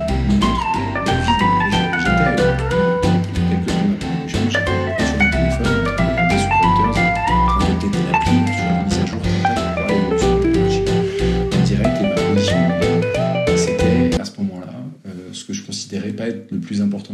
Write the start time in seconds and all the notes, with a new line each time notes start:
0.08 C2 C3 G3 A#3 E4 G4, ride
0.29 snare
0.41 A#1 C3 G3 A#3 E4 G4 C6, snare, hi-hat pedal, ride
0.61 A5, muted upright bass stroke, ride
0.74 G1 C3 G3 A#3 E4 G4 A#5, ride
0.95 D5
1.06 E1 C3 G3 A#3 E4 G4 G5, snare, hi-hat pedal, ride
1.27 A#5, ride
1.39 G1 D3 F3 B3 D4 G4 B5, ride
1.60 A5
1.72 D2 D3 F3 B3 D4 G4 G5, snare, hi-hat pedal, ride
1.93 F#5, ride
2.05 B1 D3 F3 B3 D4 G4 F5, ride
2.26 D5
2.37 C2 D3 F3 B3 D4 G4 B4, snare, hi-hat pedal, ride
2.48 G4
2.58 A4, ride
2.71 D2 D3 F3 B3 D4 G4 B4, ride
3.02 G2 D3 F3 B3 D4 G4, snare, hi-hat pedal, ride
3.24 ride
3.33 F2 D3 F3 B3 D4 G4, ride
3.68 E2 D3 F3 B3 D4 G4, snare, hi-hat pedal, ride
3.89 muted upright bass stroke
4.01 D2 D3 A3 C4 F#4 A4, ride
4.34 G2 D3 A3 C4 F#4 A4, snare, hi-hat pedal, ride
4.54 D5, ride
4.66 F#2 D3 A3 C4 F#4 A4 C5, ride
4.87 E5
4.98 D2 D3 A3 C4 F#4 A4 D5, snare, hi-hat pedal, ride
5.20 F#5, ride
5.31 C2 C3 G3 A#3 E4 G4 E5, ride
5.52 G4
5.64 G1 C3 G3 A#3 E4 G4 A#4, snare, hi-hat pedal, ride
5.85 D5, ride
5.97 A#1 C3 G3 A#3 E4 G4 E5, ride
6.18 F5
6.30 F#1 C3 G3 A#3 E4 G4 G5, snare, hi-hat pedal, ride
6.51 A5
6.62 G1 D3 F3 B3 D4 G4 B5, ride
6.84 D5
6.95 A1 D3 F3 B3 D4 G4 F5, snare, hi-hat pedal, ride
7.15 A5, ride
7.27 B1 D3 F3 B3 D4 G4 B5, ride
7.48 D6
7.59 E2 D3 F3 B3 D4 G4, snare, hi-hat pedal, ride
7.81 ride
7.92 D2 D3 F3 B3 D4 G4, ride
8.14 A5
8.25 G2 D3 F3 B3 D4 G4 G5, snare, hi-hat pedal, ride
8.46 F5, ride
8.57 E2 D3 F3 B3 D4 G4
8.70 high tom
8.80 mid tom
8.91 F2 D3 F3 B3 D4 G4, hi-hat pedal, high tom
9.02 high tom
9.11 muted upright bass stroke, floor tom
9.24 G2 D3 F3 B3 D4 G4, kick, crash
9.45 G5
9.56 E2 D3 F3 B3 D4 G4 E5, snare, hi-hat pedal, ride
9.77 D5
9.88 D2 D3 F3 B3 D4 G4 B4, ride
10.11 A4
10.20 B1 D3 F3 B3 D4 G4, snare, hi-hat pedal, ride
10.42 E4, ride
10.53 G1 D3 F3 B3 D4 G4, ride
10.86 A1 D3 F3 B3 D4 G4, snare, hi-hat pedal, ride
11.07 muted upright bass stroke
11.19 B1 D3 F3 B3 D4 G4, ride
11.51 C2 D3 F3 B3 D4 G4, snare, hi-hat pedal, ride
11.84 D2 D3 F3 B3 D4 G4 E5, ride
12.04 D5, muted upright bass stroke
12.17 G2 D3 F3 B3 D4 G4 A4, snare, hi-hat pedal, ride
12.36 B4, ride
12.48 F2 D3 F3 B3 D4 G4 E5, ride
12.69 D5
12.81 A2 D3 F3 B3 D4 G4 A4, snare, hi-hat pedal, ride
13.02 B4, ride
13.14 B2 D3 F3 B3 D4 G4 E5, ride
13.35 D5
13.47 E2 D3 F3 B3 D4 G4 A4, snare, hi-hat pedal, ride
13.67 B4, ride
13.78 F2 D3 F3 B3 D4 G4 B4, ride
14.12 D2 D3 F3 B3 D4 G4, snare, hi-hat pedal, ride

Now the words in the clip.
montre la, vie dans laquelle j'étais, ou en tout cas, de, quelques secondes après l'accouchement, j'étais sur mon téléphone en train de regarder sur Reuters, en train d'updater l'appli, là, toujours la mise à jour, tac, tac, pour voir l'évolution des marchés en direct et ma position. Et, et c'était à ce moment-là euh, ce que je considérais pas être le plus important